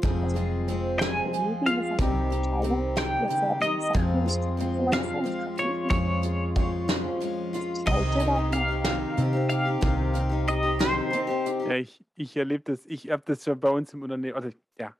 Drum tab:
CC |------|------|------|------|
HH |xxxxxx|xxxxxx|xxxxxx|xxxxxx|
SD |---o--|---o--|---o--|---o--|
BD |o-----|o-----|o-----|o-o---|

CC |x-----|------|
HH |-xxxxx|xxxxxx|
SD |---o--|---o--|
BD |o-----|o-----|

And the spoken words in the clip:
also meine, meine Kollegin hier von einer Abteilung, die erfährt immer Sachen, das kriege ich von meiner Führungskraft nicht mit. Ja. Vertraue ich dir überhaupt noch? Ja, ich, ich erlebe das, ich habe das schon bei uns im Unternehmen, also ja,